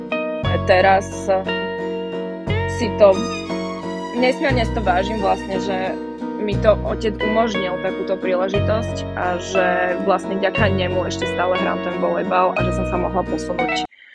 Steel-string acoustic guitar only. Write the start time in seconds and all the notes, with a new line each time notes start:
Already playing: F#3 B3
0.09 F#3 B3 D#4 A#4
0.43 F#3 C#4 E4 A#4
0.77 C#4 E4 A#4
1.11 F#3 C#4 E4 A#4
1.44 F#3 C#4 E4 A#4
1.78 F#3 C#4 E4 A#4
2.12 C#4 E4 A#4
2.47 F#3 C#4 E4 A#4
2.80 C#4 E4 A#4
3.14 F#3 C#4 E4 A#4
3.48 F#3 C#4 E4 A#4
3.82 F#3 C#4 E4
4.15 C#4 E4 A#4
4.49 B2 D#3 F#3 B3 D#4
4.83 F#3 B3 D#4 A#4
5.17 F#3 B3 D#4 A#4
5.51 B2 D#3 F#3 B3 D#4 A#4
5.84 F#3 B3 D#4 A#4
6.18 F#3 B3 D#4 A#4
6.52 B2 D#3 F#3 B3 D#4 A#4
6.86 F#3 B3 D#4 A#4
7.20 F#3 B3 D#4
7.54 B2 D#3 F#3 B3 D#4 A#4
7.87 F#3 B3 D#4 A#4
8.20 F#3 B3 D#4 A#4
8.55 F#3 C#4 E4 A#4
8.88 C#4 E4 A#4
9.22 F#3 C#4 E4 A#4
9.56 F#3 C#4 E4 A#4
9.89 F#3 C#4 E4 A#4
10.23 C#4 E4 A#4
10.57 F#3 C#4 E4 A#4
10.90 C#4 E4 A#4
11.24 F#3 C#4 E4
11.58 F#3 C#4 E4 A#4
11.90 F#3 C#4 E4 A#4
12.24 C#4 E4 A#4
12.58 B2 D#3 F#3 B3 D#4 A#4
12.92 F#3 B3 D#4 A#4
13.26 F#3 B3 D#4 A#4
13.59 B2 D#3 F#3 B3 D#4 A#4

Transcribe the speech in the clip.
ale teraz uh, si to nesmierne to vážim vlastne, že mi to otec umožnil takúto príležitosť a že vlastne ďaká nemu ešte stále hrám ten volejbal a že som sa mohla posunúť